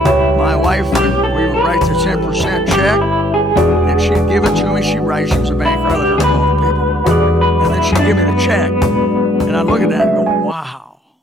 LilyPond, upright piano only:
\new Staff \with { instrumentName = "Upright piano" } { \time 12/8 \key e \mixolydian \tempo 4. = 69 << { r1. | r1. | r1 r4 e''8 gis''8 | } \\ { <g' b' cis''>1. | <fis' gis' d''>1. | <fis' gis' b'>1. | } >> }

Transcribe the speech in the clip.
my wife and we would write the 10% check, and she'd give it to me. She'd write, she was a banker. I let her do all the paperwork. And then she'd give me the check, and I'd look at that and go, wow,